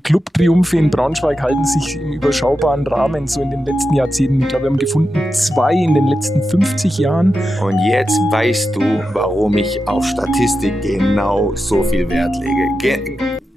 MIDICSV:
0, 0, Header, 1, 5, 480
1, 0, Start_track
1, 0, Key_signature, -5, "minor"
1, 0, Tempo, 365854
1, 514, Time_signature, 6, 2, 24, 8
1, 17565, End_track
2, 0, Start_track
2, 0, Title_t, "Vibraphone"
2, 0, Program_c, 0, 11
2, 1475, Note_on_c, 0, 77, 56
2, 1786, Note_off_c, 0, 77, 0
2, 1951, Note_on_c, 0, 80, 64
2, 2265, Note_off_c, 0, 80, 0
2, 2437, Note_on_c, 0, 70, 56
2, 2747, Note_off_c, 0, 70, 0
2, 2919, Note_on_c, 0, 72, 55
2, 3228, Note_off_c, 0, 72, 0
2, 4354, Note_on_c, 0, 77, 56
2, 4666, Note_off_c, 0, 77, 0
2, 4832, Note_on_c, 0, 80, 65
2, 5145, Note_off_c, 0, 80, 0
2, 5315, Note_on_c, 0, 70, 56
2, 5626, Note_off_c, 0, 70, 0
2, 5787, Note_on_c, 0, 72, 57
2, 6104, Note_off_c, 0, 72, 0
2, 6757, Note_on_c, 0, 75, 58
2, 7067, Note_off_c, 0, 75, 0
2, 7231, Note_on_c, 0, 78, 59
2, 7545, Note_off_c, 0, 78, 0
2, 7711, Note_on_c, 0, 80, 65
2, 8025, Note_off_c, 0, 80, 0
2, 8190, Note_on_c, 0, 72, 62
2, 8505, Note_off_c, 0, 72, 0
2, 8677, Note_on_c, 0, 75, 58
2, 8987, Note_off_c, 0, 75, 0
2, 9638, Note_on_c, 0, 75, 63
2, 9947, Note_off_c, 0, 75, 0
2, 10123, Note_on_c, 0, 78, 64
2, 10429, Note_off_c, 0, 78, 0
2, 10596, Note_on_c, 0, 80, 71
2, 10907, Note_off_c, 0, 80, 0
2, 11062, Note_on_c, 0, 72, 64
2, 11382, Note_off_c, 0, 72, 0
2, 11551, Note_on_c, 0, 75, 67
2, 11865, Note_off_c, 0, 75, 0
2, 12502, Note_on_c, 0, 72, 63
2, 12822, Note_off_c, 0, 72, 0
2, 12983, Note_on_c, 0, 77, 67
2, 13302, Note_off_c, 0, 77, 0
2, 13463, Note_on_c, 0, 80, 70
2, 13782, Note_off_c, 0, 80, 0
2, 13949, Note_on_c, 0, 70, 63
2, 14264, Note_off_c, 0, 70, 0
2, 14429, Note_on_c, 0, 72, 59
2, 14744, Note_off_c, 0, 72, 0
2, 15399, Note_on_c, 0, 72, 61
2, 15708, Note_off_c, 0, 72, 0
2, 15880, Note_on_c, 0, 77, 64
2, 16188, Note_off_c, 0, 77, 0
2, 16354, Note_on_c, 0, 80, 69
2, 16666, Note_off_c, 0, 80, 0
2, 16830, Note_on_c, 0, 70, 68
2, 17145, Note_off_c, 0, 70, 0
2, 17313, Note_on_c, 0, 72, 60
2, 17565, Note_off_c, 0, 72, 0
2, 17565, End_track
3, 0, Start_track
3, 0, Title_t, "Marimba"
3, 0, Program_c, 1, 12
3, 515, Note_on_c, 1, 70, 73
3, 826, Note_off_c, 1, 70, 0
3, 1001, Note_on_c, 1, 65, 50
3, 1308, Note_off_c, 1, 65, 0
3, 1962, Note_on_c, 1, 61, 65
3, 2269, Note_off_c, 1, 61, 0
3, 3399, Note_on_c, 1, 70, 73
3, 3708, Note_off_c, 1, 70, 0
3, 3874, Note_on_c, 1, 65, 53
3, 4186, Note_off_c, 1, 65, 0
3, 4839, Note_on_c, 1, 61, 65
3, 5147, Note_off_c, 1, 61, 0
3, 6275, Note_on_c, 1, 68, 74
3, 6586, Note_off_c, 1, 68, 0
3, 6758, Note_on_c, 1, 65, 54
3, 7067, Note_off_c, 1, 65, 0
3, 7718, Note_on_c, 1, 63, 77
3, 8027, Note_off_c, 1, 63, 0
3, 9160, Note_on_c, 1, 68, 77
3, 9468, Note_off_c, 1, 68, 0
3, 9642, Note_on_c, 1, 65, 57
3, 9949, Note_off_c, 1, 65, 0
3, 10599, Note_on_c, 1, 63, 78
3, 10908, Note_off_c, 1, 63, 0
3, 12038, Note_on_c, 1, 70, 82
3, 12347, Note_off_c, 1, 70, 0
3, 12516, Note_on_c, 1, 65, 60
3, 12827, Note_off_c, 1, 65, 0
3, 12998, Note_on_c, 1, 60, 62
3, 13307, Note_off_c, 1, 60, 0
3, 13479, Note_on_c, 1, 61, 78
3, 13788, Note_off_c, 1, 61, 0
3, 14920, Note_on_c, 1, 70, 86
3, 15228, Note_off_c, 1, 70, 0
3, 15396, Note_on_c, 1, 65, 57
3, 15706, Note_off_c, 1, 65, 0
3, 15874, Note_on_c, 1, 60, 62
3, 16186, Note_off_c, 1, 60, 0
3, 16352, Note_on_c, 1, 61, 77
3, 16665, Note_off_c, 1, 61, 0
3, 17565, End_track
4, 0, Start_track
4, 0, Title_t, "Cello"
4, 0, Program_c, 2, 42
4, 990, Note_on_c, 2, 56, 55
4, 1171, Note_off_c, 2, 56, 0
4, 2913, Note_on_c, 2, 60, 58
4, 3093, Note_off_c, 2, 60, 0
4, 3881, Note_on_c, 2, 56, 54
4, 4058, Note_off_c, 2, 56, 0
4, 5794, Note_on_c, 2, 60, 59
4, 5974, Note_off_c, 2, 60, 0
4, 6749, Note_on_c, 2, 54, 62
4, 6931, Note_off_c, 2, 54, 0
4, 8675, Note_on_c, 2, 60, 63
4, 8855, Note_off_c, 2, 60, 0
4, 9635, Note_on_c, 2, 54, 62
4, 9815, Note_off_c, 2, 54, 0
4, 11546, Note_on_c, 2, 60, 69
4, 11729, Note_off_c, 2, 60, 0
4, 12503, Note_on_c, 2, 56, 62
4, 12687, Note_off_c, 2, 56, 0
4, 13953, Note_on_c, 2, 56, 62
4, 14133, Note_off_c, 2, 56, 0
4, 14421, Note_on_c, 2, 60, 63
4, 14606, Note_off_c, 2, 60, 0
4, 15381, Note_on_c, 2, 56, 58
4, 15566, Note_off_c, 2, 56, 0
4, 16828, Note_on_c, 2, 56, 61
4, 17010, Note_off_c, 2, 56, 0
4, 17308, Note_on_c, 2, 60, 66
4, 17490, Note_off_c, 2, 60, 0
4, 17565, End_track
5, 0, Start_track
5, 0, Title_t, "Double bass"
5, 0, Program_c, 3, 43
5, 517, Note_on_c, 3, 34, 58
5, 6127, Note_off_c, 3, 34, 0
5, 6276, Note_on_c, 3, 44, 67
5, 11886, Note_off_c, 3, 44, 0
5, 12034, Note_on_c, 3, 34, 69
5, 17565, Note_off_c, 3, 34, 0
5, 17565, End_track
0, 0, End_of_file